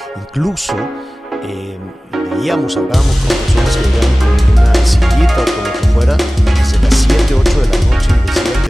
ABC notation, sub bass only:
X:1
M:4/4
L:1/8
Q:1/4=166
K:Fphr
V:1 name="Sub bass" clef=bass
z8 | z8 | F,,,2 z F,,,2 C,,3 | B,,,2 B,,, B,,,2 z3 |
D,,2 z D,,2 A,,,3 | E,,,2 E,,, E,,,2 z2 G,,, |]